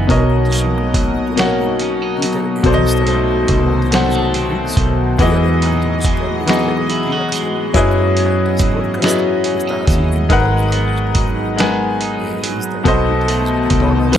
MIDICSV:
0, 0, Header, 1, 6, 480
1, 0, Start_track
1, 0, Key_signature, 5, "major"
1, 0, Tempo, 851064
1, 49, Time_signature, 6, 3, 24, 8
1, 7988, End_track
2, 0, Start_track
2, 0, Title_t, "Grand piano"
2, 0, Program_c, 0, 0
2, 0, Control_c, 0, 64, 127
2, 0, Note_on_c, 0, 75, 80
2, 0, Note_on_c, 0, 76, 79
2, 0, Note_on_c, 0, 78, 89
2, 41, Note_on_c, 0, 47, 82
2, 47, Note_on_c, 0, 54, 81
2, 54, Note_on_c, 0, 70, 76
2, 55, Control_c, 0, 64, 0
2, 58, Note_on_c, 0, 73, 76
2, 60, Note_off_c, 0, 75, 0
2, 60, Note_off_c, 0, 76, 0
2, 60, Note_off_c, 0, 78, 0
2, 64, Note_on_c, 0, 75, 96
2, 159, Control_c, 0, 64, 127
2, 513, Note_off_c, 0, 47, 0
2, 516, Note_off_c, 0, 54, 0
2, 520, Note_off_c, 0, 70, 0
2, 522, Note_off_c, 0, 73, 0
2, 525, Note_off_c, 0, 75, 0
2, 765, Note_on_c, 0, 47, 87
2, 771, Note_on_c, 0, 54, 74
2, 775, Note_on_c, 0, 70, 67
2, 783, Note_on_c, 0, 73, 76
2, 787, Note_on_c, 0, 78, 89
2, 1235, Note_off_c, 0, 47, 0
2, 1238, Note_off_c, 0, 54, 0
2, 1240, Note_off_c, 0, 70, 0
2, 1244, Note_off_c, 0, 73, 0
2, 1246, Note_off_c, 0, 78, 0
2, 1485, Note_on_c, 0, 47, 104
2, 1490, Note_on_c, 0, 54, 99
2, 1495, Control_c, 0, 64, 0
2, 1497, Note_on_c, 0, 69, 88
2, 1502, Note_on_c, 0, 72, 98
2, 1508, Note_on_c, 0, 74, 91
2, 1535, Note_off_c, 0, 74, 0
2, 1545, Note_on_c, 0, 75, 115
2, 1580, Control_c, 0, 64, 127
2, 1955, Note_off_c, 0, 47, 0
2, 1958, Note_off_c, 0, 54, 0
2, 1961, Note_off_c, 0, 69, 0
2, 1964, Note_off_c, 0, 72, 0
2, 1985, Note_off_c, 0, 75, 0
2, 2206, Note_on_c, 0, 47, 90
2, 2210, Note_on_c, 0, 54, 74
2, 2216, Note_on_c, 0, 69, 73
2, 2222, Note_on_c, 0, 72, 80
2, 2228, Note_on_c, 0, 78, 90
2, 2676, Note_off_c, 0, 47, 0
2, 2678, Note_off_c, 0, 54, 0
2, 2681, Note_off_c, 0, 69, 0
2, 2684, Note_off_c, 0, 72, 0
2, 2687, Note_off_c, 0, 78, 0
2, 2923, Note_on_c, 0, 52, 105
2, 2930, Note_on_c, 0, 59, 94
2, 2935, Note_on_c, 0, 66, 88
2, 2936, Control_c, 0, 64, 0
2, 2940, Note_on_c, 0, 68, 86
2, 2945, Note_on_c, 0, 75, 119
2, 3041, Control_c, 0, 64, 127
2, 3394, Note_off_c, 0, 52, 0
2, 3398, Note_off_c, 0, 59, 0
2, 3400, Note_off_c, 0, 66, 0
2, 3403, Note_off_c, 0, 68, 0
2, 3405, Note_off_c, 0, 75, 0
2, 3644, Note_on_c, 0, 52, 84
2, 3652, Note_on_c, 0, 59, 84
2, 3656, Note_on_c, 0, 66, 82
2, 3661, Note_on_c, 0, 68, 81
2, 3667, Note_on_c, 0, 75, 98
2, 4115, Note_off_c, 0, 52, 0
2, 4119, Note_off_c, 0, 59, 0
2, 4121, Note_off_c, 0, 66, 0
2, 4123, Note_off_c, 0, 68, 0
2, 4126, Note_off_c, 0, 75, 0
2, 4363, Note_on_c, 0, 54, 102
2, 4366, Note_on_c, 0, 61, 96
2, 4370, Note_on_c, 0, 64, 95
2, 4375, Note_on_c, 0, 68, 95
2, 4376, Control_c, 0, 64, 0
2, 4381, Note_on_c, 0, 71, 90
2, 4385, Note_on_c, 0, 75, 112
2, 4486, Control_c, 0, 64, 127
2, 4834, Note_off_c, 0, 54, 0
2, 4836, Note_off_c, 0, 61, 0
2, 4838, Note_off_c, 0, 64, 0
2, 4840, Note_off_c, 0, 68, 0
2, 4843, Note_off_c, 0, 71, 0
2, 4845, Note_off_c, 0, 75, 0
2, 5085, Note_on_c, 0, 54, 88
2, 5090, Note_on_c, 0, 61, 74
2, 5094, Note_on_c, 0, 64, 70
2, 5099, Note_on_c, 0, 68, 70
2, 5103, Note_on_c, 0, 71, 74
2, 5106, Note_on_c, 0, 75, 90
2, 5555, Note_off_c, 0, 54, 0
2, 5558, Note_off_c, 0, 61, 0
2, 5560, Note_off_c, 0, 64, 0
2, 5562, Note_off_c, 0, 68, 0
2, 5564, Note_off_c, 0, 71, 0
2, 5566, Note_off_c, 0, 75, 0
2, 5804, Note_on_c, 0, 56, 97
2, 5809, Note_on_c, 0, 63, 94
2, 5814, Note_on_c, 0, 70, 95
2, 5817, Control_c, 0, 64, 0
2, 5819, Note_on_c, 0, 71, 99
2, 5825, Note_on_c, 0, 78, 116
2, 5906, Control_c, 0, 64, 127
2, 6275, Note_off_c, 0, 56, 0
2, 6277, Note_off_c, 0, 63, 0
2, 6280, Note_off_c, 0, 70, 0
2, 6282, Note_off_c, 0, 71, 0
2, 6285, Note_off_c, 0, 78, 0
2, 6520, Note_on_c, 0, 56, 76
2, 6526, Note_on_c, 0, 63, 76
2, 6533, Note_on_c, 0, 70, 77
2, 6538, Note_on_c, 0, 71, 81
2, 6545, Note_on_c, 0, 80, 91
2, 6993, Note_off_c, 0, 56, 0
2, 6996, Note_off_c, 0, 63, 0
2, 6999, Note_off_c, 0, 70, 0
2, 7002, Note_off_c, 0, 71, 0
2, 7005, Note_off_c, 0, 80, 0
2, 7242, Note_on_c, 0, 47, 108
2, 7247, Note_on_c, 0, 59, 96
2, 7253, Note_on_c, 0, 69, 92
2, 7254, Control_c, 0, 64, 0
2, 7259, Note_on_c, 0, 72, 93
2, 7265, Note_on_c, 0, 75, 112
2, 7361, Control_c, 0, 64, 127
2, 7714, Note_off_c, 0, 47, 0
2, 7716, Note_off_c, 0, 59, 0
2, 7719, Note_off_c, 0, 69, 0
2, 7722, Note_off_c, 0, 72, 0
2, 7725, Note_off_c, 0, 75, 0
2, 7960, Note_on_c, 0, 47, 91
2, 7967, Note_on_c, 0, 71, 79
2, 7970, Note_on_c, 0, 69, 75
2, 7988, Note_off_c, 0, 47, 0
2, 7988, Note_off_c, 0, 69, 0
2, 7988, Note_off_c, 0, 71, 0
2, 7988, End_track
3, 0, Start_track
3, 0, Title_t, "Analog synth pad"
3, 0, Program_c, 1, 89
3, 41, Note_on_c, 1, 54, 80
3, 42, Note_on_c, 1, 66, 75
3, 44, Note_on_c, 1, 70, 78
3, 45, Note_on_c, 1, 63, 84
3, 46, Note_on_c, 1, 75, 90
3, 1471, Note_off_c, 1, 66, 0
3, 1472, Note_off_c, 1, 70, 0
3, 1473, Note_off_c, 1, 75, 0
3, 1477, Note_on_c, 1, 69, 71
3, 1484, Note_on_c, 1, 66, 73
3, 1485, Note_on_c, 1, 72, 89
3, 2904, Note_off_c, 1, 63, 0
3, 2908, Note_off_c, 1, 69, 0
3, 2912, Note_off_c, 1, 72, 0
3, 2917, Note_on_c, 1, 59, 78
3, 2917, Note_on_c, 1, 75, 101
3, 2919, Note_on_c, 1, 68, 80
3, 4348, Note_off_c, 1, 75, 0
3, 4367, Note_on_c, 1, 75, 99
3, 5780, Note_off_c, 1, 59, 0
3, 5813, Note_on_c, 1, 63, 74
3, 7222, Note_off_c, 1, 54, 0
3, 7222, Note_off_c, 1, 68, 0
3, 7225, Note_off_c, 1, 75, 0
3, 7236, Note_off_c, 1, 63, 0
3, 7243, Note_on_c, 1, 63, 79
3, 7245, Note_on_c, 1, 47, 89
3, 7247, Note_on_c, 1, 75, 102
3, 7248, Note_on_c, 1, 69, 84
3, 7988, Note_off_c, 1, 47, 0
3, 7988, Note_off_c, 1, 63, 0
3, 7988, Note_off_c, 1, 66, 0
3, 7988, Note_off_c, 1, 69, 0
3, 7988, Note_off_c, 1, 75, 0
3, 7988, End_track
4, 0, Start_track
4, 0, Title_t, "Clean electric guitar"
4, 0, Program_c, 2, 27
4, 0, Note_on_c, 2, 42, 82
4, 0, Note_on_c, 2, 59, 56
4, 0, Note_on_c, 2, 63, 64
4, 0, Note_on_c, 2, 66, 63
4, 56, Note_on_c, 2, 47, 86
4, 100, Note_off_c, 2, 42, 0
4, 289, Note_off_c, 2, 59, 0
4, 292, Note_on_c, 2, 58, 57
4, 340, Note_off_c, 2, 66, 0
4, 532, Note_on_c, 2, 54, 58
4, 766, Note_off_c, 2, 58, 0
4, 773, Note_on_c, 2, 58, 64
4, 1016, Note_off_c, 2, 63, 0
4, 1018, Note_on_c, 2, 61, 67
4, 1138, Note_off_c, 2, 61, 0
4, 1138, Note_on_c, 2, 63, 62
4, 1259, Note_off_c, 2, 54, 0
4, 1261, Note_on_c, 2, 54, 61
4, 1492, Note_off_c, 2, 47, 0
4, 1508, Note_on_c, 2, 47, 87
4, 1539, Note_off_c, 2, 58, 0
4, 1541, Note_off_c, 2, 63, 0
4, 1747, Note_on_c, 2, 57, 61
4, 1984, Note_off_c, 2, 54, 0
4, 1986, Note_on_c, 2, 51, 51
4, 2217, Note_off_c, 2, 57, 0
4, 2219, Note_on_c, 2, 55, 61
4, 2342, Note_off_c, 2, 55, 0
4, 2342, Note_on_c, 2, 57, 51
4, 2451, Note_on_c, 2, 60, 64
4, 2684, Note_off_c, 2, 51, 0
4, 2686, Note_on_c, 2, 51, 64
4, 2930, Note_off_c, 2, 51, 0
4, 2933, Note_on_c, 2, 52, 92
4, 2938, Note_off_c, 2, 47, 0
4, 2978, Note_off_c, 2, 60, 0
4, 2983, Note_off_c, 2, 57, 0
4, 3174, Note_on_c, 2, 63, 65
4, 3420, Note_on_c, 2, 56, 56
4, 3648, Note_off_c, 2, 63, 0
4, 3650, Note_on_c, 2, 63, 70
4, 3893, Note_on_c, 2, 64, 62
4, 4016, Note_off_c, 2, 64, 0
4, 4016, Note_on_c, 2, 66, 70
4, 4134, Note_off_c, 2, 56, 0
4, 4136, Note_on_c, 2, 56, 66
4, 4374, Note_on_c, 2, 42, 95
4, 4391, Note_off_c, 2, 52, 0
4, 4421, Note_off_c, 2, 66, 0
4, 4615, Note_off_c, 2, 56, 0
4, 4617, Note_on_c, 2, 59, 57
4, 4854, Note_on_c, 2, 52, 55
4, 4871, Note_off_c, 2, 63, 0
4, 5092, Note_off_c, 2, 59, 0
4, 5095, Note_on_c, 2, 59, 62
4, 5333, Note_on_c, 2, 61, 64
4, 5455, Note_off_c, 2, 61, 0
4, 5455, Note_on_c, 2, 63, 59
4, 5562, Note_off_c, 2, 52, 0
4, 5569, Note_on_c, 2, 52, 61
4, 5811, Note_off_c, 2, 42, 0
4, 5817, Note_on_c, 2, 44, 92
4, 5857, Note_off_c, 2, 52, 0
4, 5860, Note_off_c, 2, 63, 0
4, 6049, Note_off_c, 2, 59, 0
4, 6051, Note_on_c, 2, 59, 63
4, 6285, Note_on_c, 2, 54, 56
4, 6526, Note_off_c, 2, 59, 0
4, 6528, Note_on_c, 2, 59, 64
4, 6770, Note_on_c, 2, 63, 64
4, 7008, Note_off_c, 2, 54, 0
4, 7010, Note_on_c, 2, 54, 60
4, 7247, Note_on_c, 2, 47, 90
4, 7253, Note_off_c, 2, 44, 0
4, 7488, Note_off_c, 2, 59, 0
4, 7491, Note_on_c, 2, 57, 60
4, 7508, Note_off_c, 2, 63, 0
4, 7728, Note_off_c, 2, 54, 0
4, 7730, Note_on_c, 2, 51, 62
4, 7961, Note_off_c, 2, 57, 0
4, 7964, Note_on_c, 2, 55, 67
4, 7988, Note_off_c, 2, 47, 0
4, 7988, Note_off_c, 2, 51, 0
4, 7988, Note_off_c, 2, 55, 0
4, 7988, End_track
5, 0, Start_track
5, 0, Title_t, "Fingered electric bass"
5, 0, Program_c, 3, 33
5, 54, Note_on_c, 3, 35, 101
5, 1469, Note_off_c, 3, 35, 0
5, 1492, Note_on_c, 3, 35, 100
5, 1948, Note_off_c, 3, 35, 0
5, 1972, Note_on_c, 3, 36, 88
5, 2668, Note_off_c, 3, 36, 0
5, 2691, Note_on_c, 3, 35, 88
5, 2907, Note_off_c, 3, 35, 0
5, 2928, Note_on_c, 3, 40, 99
5, 4346, Note_off_c, 3, 40, 0
5, 4371, Note_on_c, 3, 42, 101
5, 4851, Note_off_c, 3, 42, 0
5, 4851, Note_on_c, 3, 44, 88
5, 5547, Note_off_c, 3, 44, 0
5, 5571, Note_on_c, 3, 39, 90
5, 5811, Note_on_c, 3, 32, 104
5, 5820, Note_off_c, 3, 39, 0
5, 7227, Note_off_c, 3, 32, 0
5, 7253, Note_on_c, 3, 35, 86
5, 7708, Note_off_c, 3, 35, 0
5, 7734, Note_on_c, 3, 36, 87
5, 7988, Note_off_c, 3, 36, 0
5, 7988, End_track
6, 0, Start_track
6, 0, Title_t, "Drums"
6, 51, Note_on_c, 9, 36, 108
6, 56, Note_on_c, 9, 42, 70
6, 107, Note_off_c, 9, 36, 0
6, 112, Note_off_c, 9, 42, 0
6, 295, Note_on_c, 9, 42, 50
6, 352, Note_off_c, 9, 42, 0
6, 532, Note_on_c, 9, 36, 96
6, 532, Note_on_c, 9, 42, 85
6, 588, Note_off_c, 9, 36, 0
6, 589, Note_off_c, 9, 42, 0
6, 775, Note_on_c, 9, 42, 73
6, 786, Note_on_c, 9, 38, 110
6, 832, Note_off_c, 9, 42, 0
6, 842, Note_off_c, 9, 38, 0
6, 1012, Note_on_c, 9, 42, 55
6, 1069, Note_off_c, 9, 42, 0
6, 1254, Note_on_c, 9, 42, 82
6, 1310, Note_off_c, 9, 42, 0
6, 1488, Note_on_c, 9, 36, 124
6, 1489, Note_on_c, 9, 42, 73
6, 1544, Note_off_c, 9, 36, 0
6, 1545, Note_off_c, 9, 42, 0
6, 1730, Note_on_c, 9, 42, 50
6, 1786, Note_off_c, 9, 42, 0
6, 1964, Note_on_c, 9, 42, 81
6, 1969, Note_on_c, 9, 36, 96
6, 2020, Note_off_c, 9, 42, 0
6, 2025, Note_off_c, 9, 36, 0
6, 2211, Note_on_c, 9, 42, 74
6, 2222, Note_on_c, 9, 38, 109
6, 2268, Note_off_c, 9, 42, 0
6, 2278, Note_off_c, 9, 38, 0
6, 2449, Note_on_c, 9, 42, 54
6, 2505, Note_off_c, 9, 42, 0
6, 2690, Note_on_c, 9, 36, 102
6, 2691, Note_on_c, 9, 42, 77
6, 2746, Note_off_c, 9, 36, 0
6, 2747, Note_off_c, 9, 42, 0
6, 2927, Note_on_c, 9, 36, 120
6, 2927, Note_on_c, 9, 42, 69
6, 2984, Note_off_c, 9, 36, 0
6, 2984, Note_off_c, 9, 42, 0
6, 3170, Note_on_c, 9, 42, 56
6, 3227, Note_off_c, 9, 42, 0
6, 3410, Note_on_c, 9, 36, 94
6, 3412, Note_on_c, 9, 42, 83
6, 3467, Note_off_c, 9, 36, 0
6, 3468, Note_off_c, 9, 42, 0
6, 3652, Note_on_c, 9, 42, 73
6, 3663, Note_on_c, 9, 38, 112
6, 3709, Note_off_c, 9, 42, 0
6, 3719, Note_off_c, 9, 38, 0
6, 3889, Note_on_c, 9, 42, 57
6, 3946, Note_off_c, 9, 42, 0
6, 4129, Note_on_c, 9, 42, 80
6, 4186, Note_off_c, 9, 42, 0
6, 4367, Note_on_c, 9, 42, 77
6, 4368, Note_on_c, 9, 36, 122
6, 4423, Note_off_c, 9, 42, 0
6, 4425, Note_off_c, 9, 36, 0
6, 4606, Note_on_c, 9, 42, 56
6, 4662, Note_off_c, 9, 42, 0
6, 4847, Note_on_c, 9, 42, 77
6, 4849, Note_on_c, 9, 36, 99
6, 4903, Note_off_c, 9, 42, 0
6, 4906, Note_off_c, 9, 36, 0
6, 5088, Note_on_c, 9, 42, 76
6, 5099, Note_on_c, 9, 38, 123
6, 5145, Note_off_c, 9, 42, 0
6, 5155, Note_off_c, 9, 38, 0
6, 5325, Note_on_c, 9, 42, 54
6, 5381, Note_off_c, 9, 42, 0
6, 5569, Note_on_c, 9, 42, 70
6, 5570, Note_on_c, 9, 36, 90
6, 5626, Note_off_c, 9, 36, 0
6, 5626, Note_off_c, 9, 42, 0
6, 5808, Note_on_c, 9, 36, 125
6, 5809, Note_on_c, 9, 42, 77
6, 5865, Note_off_c, 9, 36, 0
6, 5865, Note_off_c, 9, 42, 0
6, 6047, Note_on_c, 9, 42, 54
6, 6104, Note_off_c, 9, 42, 0
6, 6287, Note_on_c, 9, 42, 84
6, 6290, Note_on_c, 9, 36, 90
6, 6344, Note_off_c, 9, 42, 0
6, 6346, Note_off_c, 9, 36, 0
6, 6534, Note_on_c, 9, 42, 73
6, 6544, Note_on_c, 9, 38, 113
6, 6590, Note_off_c, 9, 42, 0
6, 6601, Note_off_c, 9, 38, 0
6, 6772, Note_on_c, 9, 42, 58
6, 6828, Note_off_c, 9, 42, 0
6, 7014, Note_on_c, 9, 42, 83
6, 7070, Note_off_c, 9, 42, 0
6, 7250, Note_on_c, 9, 36, 123
6, 7252, Note_on_c, 9, 42, 76
6, 7306, Note_off_c, 9, 36, 0
6, 7309, Note_off_c, 9, 42, 0
6, 7492, Note_on_c, 9, 42, 58
6, 7548, Note_off_c, 9, 42, 0
6, 7728, Note_on_c, 9, 42, 83
6, 7731, Note_on_c, 9, 36, 95
6, 7784, Note_off_c, 9, 42, 0
6, 7787, Note_off_c, 9, 36, 0
6, 7970, Note_on_c, 9, 42, 75
6, 7988, Note_off_c, 9, 42, 0
6, 7988, End_track
0, 0, End_of_file